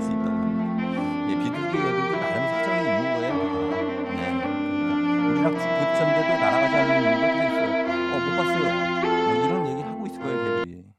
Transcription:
0.00 1.01 F2 soft
0.00 0.80 A3 medium
0.00 0.58 C4 soft
0.20 1.34 F3 soft
0.59 1.01 A3 soft
0.59 1.01 C4 soft
0.78 0.98 C4 soft
0.97 3.32 G2 soft
0.97 1.56 D4 medium
1.35 3.32 F3 soft
1.55 1.75 F4 medium
1.73 2.51 A#3 soft
1.73 2.15 G4 medium
2.13 2.91 G3 soft
2.13 3.30 E4 medium
2.52 3.32 A#3 soft
2.92 3.33 G3 soft
3.29 4.46 F#2 medium
3.29 3.72 D4 medium
3.68 4.46 F#3 soft
3.68 3.82 E4 soft
3.80 3.90 D4 soft
3.88 3.99 C4 soft
3.98 4.06 D4 soft
4.06 4.46 A3 soft
4.06 4.46 C4 medium
4.06 4.46 C4 soft
4.43 5.59 G2 medium
4.43 5.56 D4 medium
4.81 5.59 F3 soft
5.18 6.70 A#3 soft
5.18 5.59 D4 soft
5.55 7.90 C2 medium
5.55 7.84 E4 medium
5.93 7.90 G3 soft
6.32 7.07 C4 soft
6.71 7.47 A#3 soft
7.09 8.63 C4 soft
7.48 7.90 A#3 soft
7.85 10.22 F2 medium
7.85 9.06 F4 medium
8.26 10.64 F3 soft
8.64 9.42 C4 soft
9.03 10.64 F4 soft
9.03 9.42 A4 medium
9.43 10.24 C4 soft
9.82 10.60 A3 soft
10.20 10.64 A#2 soft
10.20 10.64 F4 medium

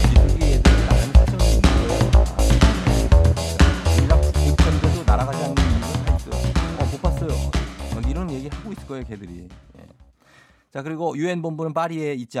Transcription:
0.00 0.12 A1 medium
0.04 closed hi-hat medium
0.04 high tom medium
0.16 0.36 F#1 loud
0.16 kick loud
0.16 closed hi-hat medium
0.29 closed hi-hat medium
0.41 0.61 F#1 medium
0.41 open hi-hat loud
0.53 closed hi-hat medium
0.66 0.86 A1 medium
0.66 kick loud
0.66 snare loud
0.66 clap loud
0.66 closed hi-hat medium
0.78 closed hi-hat medium
0.90 1.00 A1 loud
0.90 open hi-hat loud
0.90 high tom medium
1.03 closed hi-hat medium
1.15 1.25 A1 loud
1.15 kick loud
1.15 closed hi-hat medium
1.27 closed hi-hat medium
1.27 high tom medium
1.39 1.60 A1 loud
1.39 open hi-hat loud
1.52 closed hi-hat medium
1.64 1.84 A1 loud
1.64 kick loud
1.64 snare loud
1.64 clap medium
1.64 closed hi-hat medium
1.77 kick medium
1.77 closed hi-hat medium
1.89 2.09 A1 loud
1.89 open hi-hat loud
2.01 closed hi-hat soft
2.01 high tom medium
2.13 2.23 A1 loud
2.13 kick loud
2.13 closed hi-hat medium
2.26 closed hi-hat medium
2.38 2.58 A1 medium
2.38 open hi-hat loud
2.50 snare soft
2.50 closed hi-hat medium
2.50 high tom medium
2.62 2.73 A2 medium
2.62 kick loud
2.62 snare loud
2.62 clap loud
2.62 open hi-hat medium
2.75 closed hi-hat medium
2.87 3.07 A1 medium
2.87 open hi-hat loud
2.87 high tom medium
3.00 closed hi-hat medium
3.12 3.32 E2 loud
3.12 kick loud
3.12 closed hi-hat medium
3.24 closed hi-hat medium
3.24 high tom medium
3.37 3.56 E2 medium
3.37 open hi-hat loud
3.49 closed hi-hat medium
3.60 3.71 E2 medium
3.60 kick loud
3.60 snare loud
3.60 clap medium
3.60 closed hi-hat medium
3.74 closed hi-hat soft
3.85 4.06 E2 medium
3.85 open hi-hat loud
3.98 high tom medium
4.10 4.30 D2 loud
4.10 kick loud
4.10 closed hi-hat medium
4.23 closed hi-hat medium
4.34 4.55 D2 loud
4.34 open hi-hat loud
4.47 closed hi-hat medium
4.59 4.79 E2 medium
4.59 kick loud
4.59 snare loud
4.59 clap medium
4.59 closed hi-hat medium
4.72 closed hi-hat medium
4.84 4.94 E2 loud
4.84 open hi-hat loud
4.84 high tom medium
4.96 closed hi-hat medium
5.08 5.18 E2 loud
5.08 kick loud
5.08 closed hi-hat medium
5.21 closed hi-hat medium
5.21 high tom medium
5.33 5.53 E2 loud
5.33 open hi-hat loud
5.45 closed hi-hat medium
5.58 5.78 E2 loud
5.58 kick loud
5.58 snare loud
5.58 clap loud
5.58 closed hi-hat medium
5.70 kick medium
5.70 closed hi-hat medium
5.82 6.02 E2 loud
5.82 open hi-hat loud
5.94 closed hi-hat medium
5.94 high tom medium
6.07 6.17 E2 loud
6.07 kick loud
6.07 closed hi-hat medium
6.19 closed hi-hat medium
6.31 6.51 B1 loud
6.31 open hi-hat loud
6.44 snare soft
6.44 closed hi-hat medium
6.44 high tom medium
6.56 6.76 E2 loud
6.56 kick loud
6.56 snare loud
6.56 clap medium
6.56 open hi-hat medium
6.69 closed hi-hat medium
6.80 6.91 E2 medium
6.80 open hi-hat loud
6.80 high tom medium
6.92 closed hi-hat medium
7.05 7.25 C#2 loud
7.05 kick loud
7.05 closed hi-hat medium
7.17 closed hi-hat medium
7.17 high tom medium
7.29 7.50 C#2 medium
7.29 open hi-hat loud
7.42 closed hi-hat medium
7.54 7.65 C#2 medium
7.54 kick loud
7.54 snare loud
7.54 clap medium
7.54 closed hi-hat medium
7.67 closed hi-hat medium
7.79 7.99 C#2 medium
7.79 open hi-hat loud
7.91 closed hi-hat medium
7.91 high tom medium
8.03 8.24 B1 loud
8.03 kick loud
8.03 closed hi-hat medium
8.16 closed hi-hat medium
8.28 8.48 B1 loud
8.28 open hi-hat loud
8.40 closed hi-hat medium
8.52 8.72 C#2 medium
8.52 kick loud
8.52 snare loud
8.52 clap medium
8.52 closed hi-hat medium
8.64 closed hi-hat medium
8.77 8.87 C#2 medium
8.77 open hi-hat loud
8.77 high tom medium
8.89 closed hi-hat medium
9.02 9.12 C#2 loud
9.02 kick loud
9.02 closed hi-hat medium
9.14 snare soft
9.14 closed hi-hat medium
9.14 high tom medium
9.27 9.47 C#2 loud
9.27 open hi-hat loud
9.39 closed hi-hat medium
9.51 9.71 C#2 medium
9.51 kick loud
9.51 snare loud
9.51 clap loud
9.51 closed hi-hat medium
9.63 kick medium
9.63 closed hi-hat medium
9.75 9.96 C#2 loud
9.75 open hi-hat loud
9.88 closed hi-hat medium
9.88 high tom medium
10.00 10.10 C#2 loud
10.00 kick loud
10.00 closed hi-hat medium
10.13 closed hi-hat medium
10.25 10.45 C#2 medium
10.25 open hi-hat loud
10.37 snare soft
10.37 closed hi-hat medium
10.37 high tom medium
10.50 10.60 G#1 medium
10.50 kick loud
10.50 snare loud
10.50 clap loud
10.50 open hi-hat medium
10.61 closed hi-hat medium
10.74 10.94 C#2 medium
10.74 open hi-hat loud
10.74 high tom medium
10.87 closed hi-hat medium

